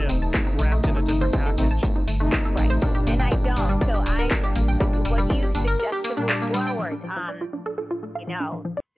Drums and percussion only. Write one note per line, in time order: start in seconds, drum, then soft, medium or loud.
0.09 open hi-hat loud
0.09 tambourine medium
0.22 tambourine soft
0.34 kick loud
0.34 clap loud
0.34 tambourine medium
0.47 tambourine soft
0.59 open hi-hat loud
0.59 tambourine medium
0.72 tambourine soft
0.83 kick loud
0.83 tambourine soft
0.97 tambourine soft
1.09 open hi-hat loud
1.09 tambourine medium
1.21 tambourine soft
1.33 kick loud
1.33 tambourine medium
1.46 tambourine soft
1.58 open hi-hat loud
1.58 tambourine medium
1.71 tambourine soft
1.83 kick loud
1.83 tambourine medium
1.96 tambourine soft
2.08 open hi-hat loud
2.08 tambourine medium
2.21 tambourine soft
2.33 kick loud
2.33 clap loud
2.33 tambourine soft
2.45 tambourine soft
2.57 open hi-hat loud
2.57 tambourine medium
2.70 tambourine soft
2.82 kick loud
2.82 tambourine soft
2.95 tambourine soft
3.07 open hi-hat loud
3.07 tambourine medium
3.20 tambourine soft
3.31 kick loud
3.31 tambourine soft
3.44 tambourine soft
3.56 open hi-hat medium
3.56 tambourine medium
3.69 tambourine soft
3.81 kick loud
3.81 tambourine medium
3.95 tambourine soft
4.06 open hi-hat loud
4.06 tambourine medium
4.19 tambourine soft
4.31 kick loud
4.31 clap loud
4.31 tambourine medium
4.43 tambourine soft
4.56 open hi-hat loud
4.56 tambourine medium
4.69 tambourine soft
4.80 kick loud
4.80 tambourine soft
4.94 tambourine soft
5.05 open hi-hat loud
5.05 tambourine medium
5.18 tambourine soft
5.30 kick loud
5.30 tambourine medium
5.43 tambourine soft
5.55 open hi-hat loud
5.55 tambourine medium
5.68 tambourine soft
5.80 tambourine soft
5.93 tambourine soft
6.04 open hi-hat loud
6.04 tambourine medium
6.18 tambourine soft
6.29 clap loud
6.29 tambourine soft
6.42 tambourine soft
6.54 open hi-hat loud
6.54 tambourine medium
6.68 tambourine soft